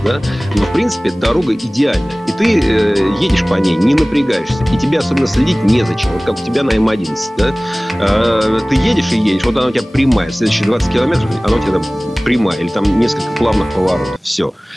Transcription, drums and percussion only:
0.06 cross-stick, open hi-hat, cabasa
0.23 low conga, cabasa
0.40 cross-stick, cabasa
0.51 cross-stick
0.57 kick, open hi-hat, cabasa
0.63 cross-stick
0.74 open hi-hat, cabasa
0.91 cabasa
1.08 cabasa
1.25 finger snap, kick, open hi-hat, cabasa
1.42 open hi-hat, cabasa
1.59 cabasa
1.76 cabasa
1.93 kick, open hi-hat, cabasa
2.10 open hi-hat, cabasa
2.27 cabasa
2.45 finger snap, cabasa
2.62 kick, open hi-hat, cabasa
2.78 open hi-hat, cabasa
2.96 cabasa
3.21 cabasa
3.30 kick, open hi-hat, cabasa
3.47 open hi-hat, cabasa
3.64 cabasa
3.81 cabasa
3.98 finger snap, kick, open hi-hat, cabasa
4.15 open hi-hat, cabasa
4.32 cabasa
4.50 low conga, cabasa
4.61 low conga
4.66 kick, open hi-hat, cabasa
4.72 low conga
4.83 open hi-hat, cabasa
5.00 cabasa
5.17 finger snap, cabasa
5.34 kick, open hi-hat, cabasa
5.51 open hi-hat, cabasa
5.68 low conga, cabasa
5.85 cabasa
6.02 kick, open hi-hat, cabasa
6.20 open hi-hat, cabasa
6.36 cabasa
6.54 cabasa
6.70 finger snap, kick, open hi-hat, cabasa
6.87 open hi-hat, cabasa
7.04 cabasa
7.22 cabasa
7.39 kick, open hi-hat, cabasa
7.56 open hi-hat, cabasa
7.73 cabasa
7.90 finger snap, cabasa
8.07 kick, open hi-hat, cabasa
8.24 open hi-hat, cabasa
8.41 cabasa
8.58 cabasa
8.75 kick, open hi-hat, cabasa
8.84 open hi-hat
8.92 cabasa
9.10 cabasa
9.27 open hi-hat, cabasa
9.44 finger snap, kick, open hi-hat, cabasa
9.61 open hi-hat, cabasa
9.78 cabasa
9.95 low conga, cabasa
10.12 kick, open hi-hat, cabasa
10.29 open hi-hat, cabasa
10.46 cabasa
10.63 finger snap, cabasa
10.80 kick, open hi-hat, cabasa
10.97 open hi-hat, cabasa
11.14 low conga, cabasa
11.31 open hi-hat, cabasa
11.48 kick, open hi-hat, cabasa
11.66 open hi-hat, cabasa
11.83 cabasa
12.00 cabasa
12.17 finger snap, kick, open hi-hat, cabasa
12.34 open hi-hat, cabasa
12.51 cabasa
12.68 cabasa
12.85 kick, open hi-hat, cabasa
13.02 open hi-hat, cabasa
13.20 cabasa
13.36 finger snap, cabasa
13.53 kick, open hi-hat, cabasa
13.71 open hi-hat, cabasa
13.87 cabasa
14.04 cabasa

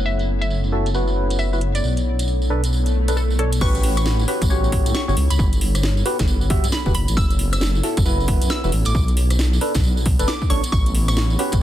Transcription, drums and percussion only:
0.06 tambourine
0.19 closed hi-hat, tambourine
0.41 closed hi-hat, tambourine
0.50 tambourine
0.64 tambourine
0.86 closed hi-hat, tambourine
0.94 tambourine
1.07 tambourine
1.30 closed hi-hat, tambourine
1.39 tambourine
1.53 tambourine
1.61 closed hi-hat
1.75 closed hi-hat, tambourine
1.84 tambourine
1.97 closed hi-hat, tambourine
2.19 closed hi-hat, tambourine
2.28 tambourine
2.42 tambourine
2.64 closed hi-hat, tambourine
2.73 tambourine
2.86 closed hi-hat, tambourine
3.08 closed hi-hat, tambourine
3.17 tambourine
3.30 tambourine
3.39 closed hi-hat
3.52 closed hi-hat, tambourine
3.61 kick, crash, tambourine
3.75 closed hi-hat, tambourine
3.83 open hi-hat
3.97 cross-stick, closed hi-hat, tambourine
4.06 snare, tambourine
4.19 tambourine
4.28 open hi-hat
4.42 kick, closed hi-hat, tambourine
4.50 tambourine
4.64 tambourine
4.72 kick, open hi-hat
4.86 closed hi-hat, tambourine
4.94 snare, tambourine
5.09 tambourine
5.17 open hi-hat
5.30 closed hi-hat, tambourine
5.39 kick, tambourine
5.53 closed hi-hat, tambourine
5.61 open hi-hat
5.75 cross-stick, closed hi-hat, tambourine
5.83 snare, tambourine
5.97 tambourine
6.06 open hi-hat
6.19 kick, snare, closed hi-hat, tambourine
6.27 tambourine
6.41 tambourine
6.50 kick, open hi-hat
6.64 closed hi-hat, tambourine
6.72 snare, tambourine
6.86 kick, tambourine
6.95 open hi-hat
7.08 closed hi-hat, tambourine
7.17 kick, tambourine
7.30 closed hi-hat, tambourine
7.39 open hi-hat
7.53 cross-stick, closed hi-hat, tambourine
7.61 snare, tambourine
7.75 tambourine
7.83 open hi-hat
7.97 kick, closed hi-hat, tambourine
8.05 tambourine
8.20 tambourine
8.28 kick, open hi-hat
8.42 closed hi-hat, tambourine
8.50 snare, tambourine
8.64 tambourine
8.72 open hi-hat
8.85 closed hi-hat, tambourine
8.95 kick, tambourine
9.08 closed hi-hat, tambourine
9.17 open hi-hat
9.30 cross-stick, closed hi-hat, tambourine
9.39 snare, tambourine
9.53 tambourine
9.61 open hi-hat
9.74 kick, snare, closed hi-hat, tambourine
9.84 tambourine
9.97 tambourine
10.06 kick, open hi-hat
10.19 closed hi-hat, tambourine
10.28 snare, tambourine
10.42 kick, tambourine
10.50 open hi-hat
10.63 closed hi-hat, tambourine
10.72 kick, tambourine
10.86 closed hi-hat, tambourine
10.95 open hi-hat
11.08 cross-stick, closed hi-hat, tambourine
11.17 snare, tambourine
11.30 tambourine
11.39 open hi-hat
11.52 kick, closed hi-hat, tambourine

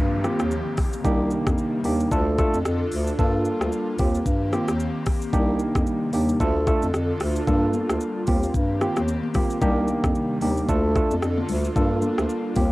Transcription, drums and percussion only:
0.24 cross-stick, shaker
0.39 cross-stick, shaker
0.51 shaker
0.77 kick, cross-stick, open hi-hat, shaker
0.93 shaker
1.05 kick, shaker
1.30 shaker
1.47 kick, cross-stick, shaker
1.58 shaker
1.84 open hi-hat, shaker
2.00 shaker
2.12 kick, shaker
2.38 kick, cross-stick, shaker
2.54 shaker
2.65 cross-stick, shaker
2.92 open hi-hat, shaker
3.07 shaker
3.19 kick, shaker
3.45 shaker
3.61 cross-stick, shaker
3.72 shaker
3.98 kick, open hi-hat, shaker
4.15 shaker
4.26 kick, shaker
4.53 cross-stick, shaker
4.68 cross-stick, shaker
4.80 shaker
5.06 kick, cross-stick, open hi-hat, shaker
5.22 shaker
5.33 kick, shaker
5.59 shaker
5.75 kick, cross-stick, shaker
5.87 shaker
6.13 open hi-hat, shaker
6.29 shaker
6.40 kick, shaker
6.67 kick, cross-stick, shaker
6.82 shaker
6.94 cross-stick, shaker
7.20 cross-stick, open hi-hat, shaker
7.36 shaker
7.47 kick, low conga, shaker
7.73 high conga, shaker
7.90 cross-stick, shaker
8.01 shaker
8.27 kick, open hi-hat, high conga, low conga, shaker
8.43 shaker
8.54 kick, shaker
8.81 cross-stick, shaker
8.97 cross-stick, high conga, shaker
9.08 shaker
9.23 high conga
9.34 kick, cross-stick, open hi-hat, low conga, shaker
9.50 shaker
9.62 kick, low conga, shaker
9.88 high conga, shaker
10.04 kick, cross-stick, shaker
10.15 shaker
10.41 open hi-hat, high conga, low conga, shaker
10.57 shaker
10.69 kick, shaker
10.96 kick, cross-stick, shaker
11.11 high conga, shaker
11.22 cross-stick, shaker
11.38 high conga
11.49 open hi-hat, low conga, shaker
11.64 shaker
11.76 kick, low conga, shaker
12.02 high conga, shaker
12.18 cross-stick, shaker
12.29 shaker
12.56 kick, open hi-hat, high conga, low conga, shaker

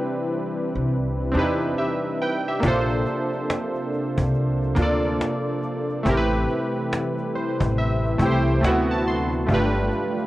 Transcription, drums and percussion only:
2.63 cajon bass
2.89 cajon slap
3.06 cajon slap
3.33 cajon slap
3.50 cajon slap
3.75 cajon slap
3.93 cajon slap
4.18 cajon bass
4.34 cajon slap
4.63 cajon slap
4.76 cajon bass
5.04 cajon slap
5.21 cajon slap
5.47 cajon slap
5.63 cajon slap
5.90 cajon slap
6.06 cajon bass
6.31 cajon slap
6.49 cajon slap
6.76 cajon slap
6.93 cajon slap
7.18 cajon slap
7.36 cajon slap
7.60 cajon bass
7.77 cajon slap
8.06 cajon slap
8.19 cajon bass
8.47 cajon slap
8.64 cajon slap
8.90 cajon slap
9.06 cajon slap
9.33 cajon slap
9.49 cajon bass
9.74 cajon slap
9.92 cajon slap
10.18 cajon slap

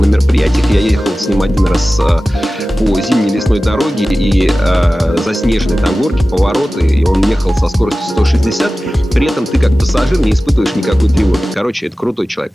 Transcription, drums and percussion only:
0.03 snare, closed hi-hat
0.12 tambourine, high conga
0.20 closed hi-hat, tambourine
0.29 snare
0.38 snare, closed hi-hat
0.46 snare, tambourine
0.55 snare, open hi-hat, tambourine
0.64 snare, high conga
0.71 kick, closed hi-hat, crash
0.81 tambourine
0.89 kick, closed hi-hat, tambourine
1.06 snare, closed hi-hat
1.15 tambourine
1.23 open hi-hat, tambourine
1.32 snare
1.40 closed hi-hat
1.49 high conga
1.57 kick, closed hi-hat, tambourine
1.66 snare
1.74 snare, closed hi-hat, high conga
1.84 tambourine
1.92 open hi-hat, tambourine
2.01 snare
2.09 kick, closed hi-hat
2.18 tambourine
2.26 kick, closed hi-hat, tambourine
2.43 snare, closed hi-hat
2.52 tambourine
2.60 open hi-hat, tambourine
2.69 snare
2.77 snare, closed hi-hat
2.86 snare, tambourine, high conga
2.95 closed hi-hat, tambourine
3.04 snare
3.12 snare, closed hi-hat
3.21 tambourine
3.29 open hi-hat, tambourine
3.38 high conga
3.46 kick, closed hi-hat
3.55 tambourine
3.63 kick, closed hi-hat, tambourine
3.80 snare, closed hi-hat
3.89 tambourine
3.98 open hi-hat, tambourine
4.07 snare
4.15 closed hi-hat
4.24 high conga
4.32 kick, closed hi-hat, tambourine
4.41 snare
4.49 snare, closed hi-hat, high conga
4.58 tambourine
4.66 open hi-hat, tambourine
4.75 snare
4.83 kick, closed hi-hat
4.92 tambourine
5.00 kick, closed hi-hat, tambourine
5.17 snare, closed hi-hat
5.26 tambourine
5.35 open hi-hat, tambourine
5.43 snare
5.52 snare, closed hi-hat
5.61 snare, tambourine, high conga
5.69 closed hi-hat, tambourine
5.78 snare
5.86 snare, closed hi-hat
5.95 tambourine
6.03 open hi-hat, tambourine
6.11 high conga
6.20 kick, closed hi-hat
6.29 tambourine
6.37 kick, closed hi-hat, tambourine
6.55 snare, closed hi-hat
6.64 tambourine
6.72 open hi-hat, tambourine
6.81 snare
6.89 closed hi-hat
6.97 high conga
7.06 kick, closed hi-hat, tambourine
7.15 snare
7.23 snare, closed hi-hat, high conga
7.32 tambourine
7.40 open hi-hat, tambourine
7.49 snare
7.57 kick, closed hi-hat
7.66 tambourine
7.74 kick, closed hi-hat, tambourine
7.92 snare, closed hi-hat
8.00 tambourine
8.09 open hi-hat, tambourine
8.18 snare
8.26 snare, closed hi-hat
8.34 snare, tambourine, high conga
8.43 closed hi-hat, tambourine
8.52 snare
8.60 snare, closed hi-hat
8.69 tambourine
8.77 open hi-hat, tambourine
8.86 high conga
8.94 kick, closed hi-hat
9.03 tambourine
9.11 kick, closed hi-hat, tambourine
9.29 snare, closed hi-hat
9.38 tambourine
9.46 open hi-hat, tambourine
9.55 snare
9.63 closed hi-hat
9.72 high conga
9.80 kick, closed hi-hat, tambourine
9.89 snare
9.97 snare, closed hi-hat, high conga
10.06 tambourine
10.14 open hi-hat, tambourine
10.23 snare
10.31 kick, closed hi-hat
10.40 tambourine
10.49 kick, closed hi-hat, tambourine
10.66 snare, closed hi-hat
10.75 tambourine, high conga
10.83 open hi-hat, tambourine
10.92 snare
11.00 snare, closed hi-hat
11.09 tambourine, high conga
11.17 kick, snare, closed hi-hat, tambourine
11.34 snare, closed hi-hat
11.43 snare, tambourine

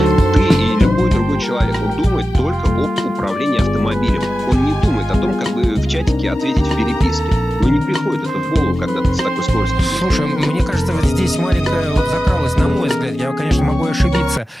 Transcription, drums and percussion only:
0.06 closed hi-hat
0.18 kick, closed hi-hat, tambourine
0.36 kick, closed hi-hat
0.50 snare, tambourine
0.67 closed hi-hat
0.80 kick, closed hi-hat, tambourine
0.98 closed hi-hat
1.11 kick, closed hi-hat
1.29 closed hi-hat
1.44 closed hi-hat
1.60 kick, closed hi-hat
1.72 cross-stick, closed hi-hat
1.91 closed hi-hat
2.03 kick, closed hi-hat
2.22 closed hi-hat
2.35 kick, closed hi-hat
2.53 closed hi-hat
2.65 kick, closed hi-hat
2.84 closed hi-hat
2.96 cross-stick, closed hi-hat
3.15 closed hi-hat
3.27 cross-stick, closed hi-hat
3.46 closed hi-hat
3.59 kick, closed hi-hat
3.76 closed hi-hat
3.91 closed hi-hat
4.08 kick, closed hi-hat
4.21 cross-stick, closed hi-hat
4.39 closed hi-hat
4.51 kick, closed hi-hat
4.70 closed hi-hat
4.83 kick, closed hi-hat
5.02 closed hi-hat
5.14 kick, closed hi-hat
5.33 closed hi-hat
5.44 cross-stick, closed hi-hat
5.63 kick, closed hi-hat
5.76 closed hi-hat
5.94 closed hi-hat
6.07 kick, closed hi-hat
6.25 closed hi-hat
6.39 closed hi-hat
6.57 kick, closed hi-hat
6.69 cross-stick, closed hi-hat
6.88 closed hi-hat
7.00 kick, closed hi-hat
7.18 closed hi-hat
7.31 kick, closed hi-hat
7.51 closed hi-hat
7.62 kick, closed hi-hat
7.81 closed hi-hat
7.94 cross-stick, closed hi-hat
8.12 closed hi-hat
8.24 closed hi-hat
8.43 closed hi-hat
8.56 kick, closed hi-hat
8.74 cross-stick, closed hi-hat
8.88 closed hi-hat
9.05 kick, closed hi-hat
9.17 cross-stick, closed hi-hat
9.36 closed hi-hat
9.48 kick, closed hi-hat
9.67 closed hi-hat
9.79 kick, closed hi-hat
9.98 closed hi-hat
10.10 kick, closed hi-hat
10.29 closed hi-hat
10.41 cross-stick, closed hi-hat
10.60 kick, closed hi-hat
10.72 closed hi-hat
10.91 closed hi-hat
11.03 kick, closed hi-hat
11.21 cross-stick, closed hi-hat
11.36 closed hi-hat
11.52 kick, closed hi-hat
11.64 cross-stick, closed hi-hat
11.83 closed hi-hat
11.96 kick, closed hi-hat
12.14 closed hi-hat
12.27 kick, closed hi-hat
12.46 closed hi-hat
12.58 kick, closed hi-hat
12.77 closed hi-hat
12.89 cross-stick, closed hi-hat
13.07 closed hi-hat
13.19 closed hi-hat
13.38 closed hi-hat
13.51 kick, closed hi-hat
13.69 cross-stick, closed hi-hat
13.83 closed hi-hat
14.00 kick, closed hi-hat
14.12 cross-stick, closed hi-hat
14.31 closed hi-hat

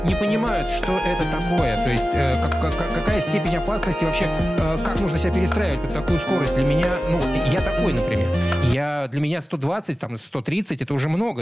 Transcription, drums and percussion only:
0.08 kick, shaker
0.28 shaker
0.46 shaker
0.65 shaker
0.83 finger snap, shaker
1.03 shaker
1.21 shaker
1.40 shaker
1.58 kick, shaker
1.78 shaker
1.96 shaker
2.34 shaker
2.52 finger snap, shaker
2.71 shaker
2.90 shaker
3.08 kick, shaker
3.28 shaker
3.46 shaker
3.65 shaker
3.83 finger snap, shaker
4.03 shaker
4.21 shaker
4.39 kick, shaker
4.58 kick, shaker
4.78 shaker
4.95 kick, shaker
5.15 shaker
5.34 shaker
5.52 finger snap, shaker
5.71 shaker
5.90 shaker
6.08 kick, shaker
6.27 shaker
6.46 shaker
6.65 shaker
6.83 finger snap, shaker
7.03 shaker
7.21 shaker
7.40 shaker
7.58 kick, shaker
7.78 shaker
7.97 shaker
8.15 shaker
8.34 shaker
8.52 finger snap, shaker

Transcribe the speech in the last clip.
Не, не понимают, что это такое. То есть, э, как, как, какая степень опасности вообще, э, как нужно себя перестраивать под такую скорость. Для меня, ну, я такой, например. Я, для меня 120, там, 130 это уже много.